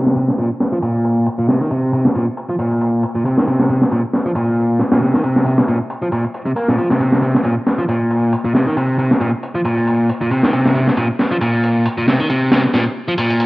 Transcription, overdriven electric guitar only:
0.00 0.15 C3 medium
0.16 0.28 C3 medium
0.38 0.48 A#2 medium
0.73 0.77 F3 medium
0.82 1.26 A#2 medium
1.39 1.48 A#2 medium
1.48 1.60 C3 medium
1.61 1.69 D#3 medium
1.71 1.92 C3 medium
1.93 2.05 C3 medium
2.15 2.25 A#2 medium
2.49 2.54 F3 medium
2.59 3.02 A#2 medium
3.15 3.24 A#2 medium
3.25 3.36 C3 medium
3.37 3.45 D#3 medium
3.47 3.68 C3 medium
3.70 3.81 C3 medium
3.92 4.01 A#2 medium
4.26 4.31 F3 medium
4.36 4.79 A#2 medium
4.92 5.01 A#2 medium
5.02 5.13 C3 medium
5.14 5.22 D#3 medium
5.24 5.45 C3 medium
5.46 5.57 C3 medium
5.68 5.78 A#2 medium
6.02 6.07 F3 medium
6.12 6.23 A#2 medium
6.46 6.51 C3 medium
6.56 6.68 A#3 medium
6.68 6.76 A#2 medium
6.78 6.88 F3 medium
6.90 6.99 C3 medium
7.00 7.21 C3 medium
7.22 7.34 C3 medium
7.44 7.54 A#2 medium
7.79 7.83 F3 medium
7.89 8.32 A#2 medium
8.45 8.54 A#2 medium
8.55 8.66 C3 medium
8.67 8.75 D#3 medium
8.77 8.97 C3 medium
8.99 9.10 C3 medium
9.21 9.30 A#2 medium
9.55 9.60 F3 medium
9.65 10.08 A#2 medium
10.21 10.30 A#2 medium
10.31 10.42 C3 medium
10.43 10.51 D#3 medium
10.53 10.74 C3 medium
10.75 10.87 C3 medium
10.97 11.07 A#2 medium
11.31 11.36 F3 medium
11.41 11.84 A#2 medium
11.98 12.07 A#2 medium
12.08 12.18 C3 medium
12.20 12.28 D#3 medium
12.30 12.51 C3 medium
12.52 12.63 C3 medium
12.74 12.83 A#2 medium
13.08 13.13 F3 medium
13.18 13.46 A#2 medium

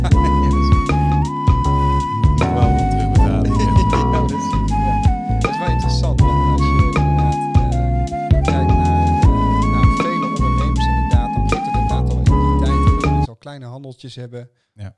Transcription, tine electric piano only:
0.10 2.35 D3 medium
0.10 2.35 G#3 medium
0.10 2.36 B3 medium
0.14 2.37 C#4 medium
0.14 2.38 F4 medium
2.40 3.16 D3 medium
2.40 2.48 F#3 soft
2.40 3.16 B3 medium
2.40 3.17 C#4 soft
2.40 3.17 F#4 medium
2.47 3.19 G#3 medium
3.14 6.15 E3 medium
3.14 6.15 A3 soft
3.14 6.16 B3 medium
3.19 6.18 G#3 medium
3.19 6.17 C#4 soft
6.18 8.42 D3 medium
6.18 8.43 G#3 medium
6.18 8.44 B3 soft
6.22 8.45 C#4 medium
6.22 8.46 F4 medium
8.48 9.23 D3 medium
8.48 9.24 G#3 medium
8.48 9.23 B3 medium
8.48 9.25 C#4 medium
8.48 8.56 E4 soft
8.57 9.28 F#4 medium
9.21 12.22 E3 medium
9.21 12.23 A3 medium
9.21 12.24 B3 medium
9.26 12.25 G#3 medium
9.26 12.24 C#4 medium
12.26 13.26 F3 medium
12.26 13.26 B3 medium
12.26 13.26 C#4 soft
12.31 13.26 D4 medium
12.31 13.26 G#4 medium

